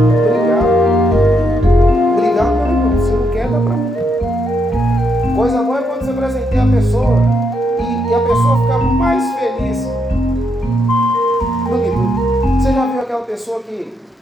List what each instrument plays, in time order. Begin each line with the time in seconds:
Already playing: harmonium D#3 A#3 F4, french horn D#4, flute A#4
0.10 vibraphone A#4, flute D5
0.35 vibraphone A#3, french horn G4, flute D#5
0.60 upright bass F2, vibraphone A#4, flute F5
0.86 vibraphone A#3
1.11 upright bass G1, vibraphone A#4, flute D#5
1.37 vibraphone D#4
1.62 upright bass F1, harmonium C3 G#3, french horn F4, vibraphone G#4, flute F5
1.88 vibraphone C4
2.14 vibraphone G#4
2.40 upright bass C2, french horn D4
2.65 french horn C4, vibraphone C4
2.91 upright bass F1, vibraphone G#4
3.43 upright bass A#1, vibraphone A#3, flute A#4
3.69 flute D5
3.95 vibraphone A#4, flute D#5
4.20 upright bass F2, vibraphone A#3, flute F5
4.46 vibraphone A#4, flute G5
4.72 upright bass A#1, vibraphone A#3, flute G#5
4.98 vibraphone A#4, flute G5
5.24 upright bass F1, vibraphone C4
5.49 flute F5
5.75 vibraphone C5, flute D5
6.00 upright bass C2, vibraphone C4, flute C5
6.26 vibraphone C5
6.51 upright bass G#1, vibraphone C4
6.77 vibraphone G#4
7.01 upright bass A#1, vibraphone A#3, flute D#5
7.27 flute F5
7.53 vibraphone A#4, flute G5
7.79 upright bass F2, vibraphone A#3, flute G#5
8.05 vibraphone A#4, flute A#5
8.29 upright bass A#1, vibraphone A#3, flute C6
8.55 vibraphone A#4, flute A#5
8.81 upright bass F1, vibraphone C4
9.06 flute G#5
9.32 vibraphone C5
9.59 upright bass C2, vibraphone C4, flute D#5
9.84 vibraphone C5
10.10 upright bass F1, vibraphone C4
10.36 vibraphone G#4
10.62 upright bass A#1, vibraphone A#3
10.88 flute C6
11.14 vibraphone A#4
11.40 upright bass F2, vibraphone A#3, flute A#5
11.66 vibraphone A#4, flute G5
11.92 upright bass C2, vibraphone A#3, flute G#5
12.17 vibraphone A#4, flute A#5
12.43 upright bass F1, vibraphone C4, flute G#5
12.95 vibraphone C5